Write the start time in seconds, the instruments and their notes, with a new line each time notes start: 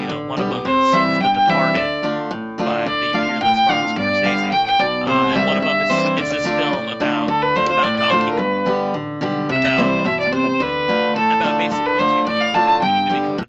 0.09 upright bass A1, steel-string acoustic guitar D3
0.36 upright bass B1, steel-string acoustic guitar D3 G3 B3 G4
0.50 steel-string acoustic guitar B3 G4
0.65 upright bass C2, steel-string acoustic guitar C3, fiddle C5
0.92 steel-string acoustic guitar E3 G3 C4 E4, fiddle E5
1.20 upright bass G1, steel-string acoustic guitar G2, fiddle G5
1.36 fiddle G5
1.47 steel-string acoustic guitar E3 G3 C4 E4, fiddle E5
1.75 upright bass D2, steel-string acoustic guitar D3, fiddle D5
2.03 steel-string acoustic guitar D3 A3 D4 F4
2.31 upright bass A1, steel-string acoustic guitar A2
2.58 steel-string acoustic guitar D3 A3 D4 F4
2.86 upright bass D2, steel-string acoustic guitar D3, fiddle D5
3.13 steel-string acoustic guitar D3 A3 D4 F4, fiddle F5
3.27 steel-string acoustic guitar D4 F4
3.41 upright bass A1, steel-string acoustic guitar A2, fiddle G5
3.56 fiddle G5
3.69 steel-string acoustic guitar D3 A3 D4 F4, fiddle F5
3.82 steel-string acoustic guitar D4 F4
3.96 upright bass G1, steel-string acoustic guitar G2, fiddle D5
4.24 upright bass G1, steel-string acoustic guitar D3 G3 B3 G4, fiddle F5
4.52 upright bass A1, steel-string acoustic guitar A2, fiddle G5
4.66 fiddle G5
4.79 upright bass B1, steel-string acoustic guitar B2, fiddle D5
5.07 upright bass C2, steel-string acoustic guitar C3, fiddle C5
5.34 steel-string acoustic guitar E3 G3 C4 E4, fiddle E5
5.62 upright bass G1, steel-string acoustic guitar G2, fiddle E5
5.89 steel-string acoustic guitar E3 G3 C4 E4, fiddle C5
6.18 upright bass D2, steel-string acoustic guitar D3, fiddle D5
6.44 steel-string acoustic guitar D3 A3 D4 F4
6.73 upright bass A1, steel-string acoustic guitar A2
7.00 steel-string acoustic guitar D3 A3 D4 F4
7.28 upright bass D2, steel-string acoustic guitar D3, fiddle A4
7.42 fiddle B4
7.55 steel-string acoustic guitar D3 A3 D4 F4, fiddle C5
7.69 steel-string acoustic guitar D4 F4, fiddle C5
7.82 upright bass A1, steel-string acoustic guitar A2, fiddle D5
7.96 fiddle D5
8.10 steel-string acoustic guitar D3 A3 D4 F4, fiddle C5
8.31 fiddle A#4
8.37 upright bass G1, steel-string acoustic guitar G2, fiddle B4
8.65 steel-string acoustic guitar D3 G3 B3 G4
8.94 upright bass A1, steel-string acoustic guitar D3
9.21 upright bass B1, steel-string acoustic guitar D3 G3 B3 G4
9.49 upright bass C2, steel-string acoustic guitar C3, fiddle E5
9.76 steel-string acoustic guitar E3 G3 C4 E4, fiddle C5
10.05 upright bass G1, steel-string acoustic guitar B2, fiddle E5
10.20 fiddle D5
10.33 steel-string acoustic guitar C3, fiddle C5
10.60 upright bass D2, steel-string acoustic guitar D3, fiddle B4
10.88 steel-string acoustic guitar D3 A3 D4 F4
11.16 upright bass A1, steel-string acoustic guitar A2, fiddle A4
11.43 steel-string acoustic guitar D3 A3 D4 F4
11.71 upright bass D2, steel-string acoustic guitar D3, fiddle A4
11.86 fiddle B4
11.99 steel-string acoustic guitar D3 A3 D4 F4, fiddle C5
12.27 upright bass A1, steel-string acoustic guitar A2, fiddle D5
12.41 fiddle F5
12.54 steel-string acoustic guitar D3 A3 D4 F4, fiddle A5
12.67 fiddle A5
12.82 upright bass G1, steel-string acoustic guitar G2, fiddle G5
13.09 steel-string acoustic guitar D3 G3 B3 G4
13.38 upright bass D2, steel-string acoustic guitar A2